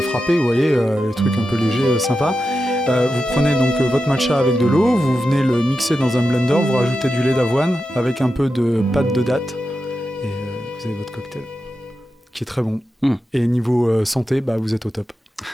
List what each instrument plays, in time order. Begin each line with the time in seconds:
Already playing: nylon-string guitar C4, violin D#5
0.16 nylon-string guitar C5
0.55 nylon-string guitar G4
0.75 nylon-string guitar C4
0.97 nylon-string guitar C5
1.15 nylon-string guitar G2, violin D5
1.37 nylon-string guitar F4
1.60 nylon-string guitar B3
1.83 nylon-string guitar B4
2.04 violin G5
2.25 nylon-string guitar F4
2.46 nylon-string guitar B3
2.67 nylon-string guitar B4
2.86 nylon-string guitar D3, violin E5
3.08 nylon-string guitar F4
3.29 nylon-string guitar B3
3.50 nylon-string guitar B4
3.95 nylon-string guitar F4
4.16 nylon-string guitar B3, violin D5
4.39 nylon-string guitar B4
4.62 nylon-string guitar G2, violin C5
4.85 nylon-string guitar E4
5.07 nylon-string guitar C4
5.30 nylon-string guitar C5
5.53 violin D5
5.78 nylon-string guitar E4
6.01 nylon-string guitar C4, violin E5
6.25 nylon-string guitar C5
6.50 nylon-string guitar G3
6.77 nylon-string guitar E4
7.05 nylon-string guitar C4
7.33 nylon-string guitar C5
7.89 nylon-string guitar E4
8.20 nylon-string guitar C4
8.50 nylon-string guitar C5
8.76 nylon-string guitar G2, violin B4
8.83 nylon-string guitar D3
8.87 nylon-string guitar B3
8.91 nylon-string guitar D4
8.96 nylon-string guitar G4 B4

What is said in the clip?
frappé, vous voyez, les trucs un peu légers, sympa. vous prenez donc votre matcha avec de l'eau, vous venez le mixer dans un blender, vous rajoutez du lait d'avoine avec un peu de pâte de date, et vous avez votre cocktail, qui est très bon. Hmm. Et niveau santé, bah, vous êtes au top.